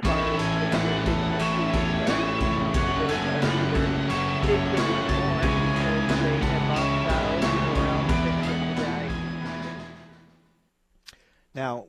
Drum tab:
RD |x-x-x-x-x-x-x-x-|x-x-x-x-x-x-x-x-|x-x-x-x-x-x-x-x-|x-x-x-x---------|
SD |----o-------o---|----o-------o---|----o-------o---|----o---oooooooo|
BD |o-----o---o---o-|o-----o---o---o-|o-----o---o---o-|o-----o---------|